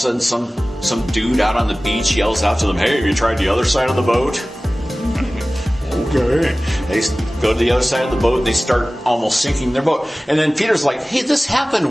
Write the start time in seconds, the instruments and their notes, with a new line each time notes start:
0.57 synth stab G3 A#3 D4 F4 A4, analog synth pad A#3 G4 F5 A5, synth arpeggio sound G4, kick, shaker
0.72 analog synth bass G1
0.83 synth arpeggio sound C5, open hi-hat, high conga, low conga, shaker
0.98 analog synth bass G1, shaker
1.08 synth arpeggio sound G5, kick, snare, shaker
1.23 analog synth bass G1
1.34 synth arpeggio sound A#4, open hi-hat, shaker
1.49 shaker
1.59 analog synth bass G1, synth arpeggio sound G4, kick, shaker
1.74 low conga, shaker
1.84 synth stab G3 A#3 D4 F4 A4, synth arpeggio sound C5, open hi-hat, shaker
2.00 analog synth bass G1, cross-stick, shaker
2.10 synth arpeggio sound G4, kick, snare, shaker
2.24 high conga, shaker
2.36 analog synth bass D#2, synth arpeggio sound C5, analog synth pad D#5 F5 C6, cross-stick, open hi-hat, shaker
2.51 shaker
2.60 synth stab F3 A#3 C4 D#4 G4, synth arpeggio sound G5, kick, shaker
2.76 analog synth bass D#2, cross-stick
2.86 synth arpeggio sound A#4, open hi-hat, high conga, low conga, shaker
3.01 analog synth bass D#2, shaker
3.12 synth arpeggio sound G4, kick, snare, shaker
3.27 analog synth bass D#2
3.37 synth arpeggio sound C5, kick, cross-stick, snare, open hi-hat, shaker
3.52 shaker
3.63 analog synth bass D#1, synth arpeggio sound G4, kick, shaker
3.78 low conga, shaker
3.88 analog synth bass G2, synth stab F3 A#3 C4 D#4 G4, synth arpeggio sound C5, open hi-hat, shaker
4.03 shaker
4.14 analog synth bass A#1, synth arpeggio sound G5, kick, snare, shaker
4.28 cross-stick, high conga, shaker
4.39 analog synth pad A#3 E5 A5 D6, synth arpeggio sound A#4, open hi-hat, shaker
4.54 shaker
4.64 synth stab E3 A#3 C4 D4 A4, synth arpeggio sound G4, kick, shaker
4.79 analog synth bass C2
4.89 synth arpeggio sound C5, open hi-hat, high conga, low conga, shaker
5.05 analog synth bass C2, shaker
5.15 synth arpeggio sound G4, kick, snare, shaker
5.30 analog synth bass C2
5.41 synth pluck A#4, synth arpeggio sound C5, open hi-hat, shaker
5.56 shaker
5.66 analog synth bass C2, synth arpeggio sound G5, kick, shaker
5.81 low conga, shaker
5.91 synth stab E3 A#3 C4 D4 A4, synth pluck G4, synth arpeggio sound A#4, open hi-hat, shaker
6.06 analog synth bass C2, synth pluck G4, cross-stick, shaker
6.17 synth arpeggio sound G4, synth pluck G4, kick, snare, shaker
6.32 synth pluck A#4, high conga, shaker
6.42 analog synth bass D2, synth arpeggio sound C5, analog synth pad C5 F5, cross-stick, open hi-hat, shaker
6.57 shaker
6.67 synth stab F3 A3 C4 D4 A4, synth arpeggio sound G4, kick, shaker
6.83 analog synth bass D2, cross-stick, shaker
6.93 synth pluck A4, synth arpeggio sound C5, open hi-hat, high conga, low conga, shaker
7.08 analog synth bass D2, shaker
7.19 synth arpeggio sound G5, kick, snare, shaker
7.33 analog synth bass D2, shaker
7.44 synth arpeggio sound A4, kick, cross-stick, snare, open hi-hat, shaker
7.59 synth pluck D5, shaker
7.70 analog synth bass D1, synth arpeggio sound G4, kick, shaker
7.84 low conga, shaker
7.95 synth stab F3 A3 C4 D4 C5, synth arpeggio sound C5, open hi-hat, shaker
8.10 analog synth bass A1, shaker
8.20 synth arpeggio sound G4, kick, snare, shaker
8.35 analog synth bass D1, cross-stick, high conga, shaker
8.45 analog synth bass D2, synth stab F3 A3 C4 D4 G4, synth arpeggio sound C5, open hi-hat, low conga, shaker
8.61 shaker
8.70 analog synth bass G1, synth stab G3 A#3 D4 F4 A4, synth arpeggio sound G4, kick, snare
9.46 analog synth bass G1, synth stab G3 A#3 D4 F4 A4, synth arpeggio sound G4, kick, crash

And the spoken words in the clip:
sudden some, some dude out on the beach yells out to them, Hey, have you tried the other side of the boat? okay. They go to the other side of the boat and they start almost sinking their boat. And then Peter's like, Hey, this happened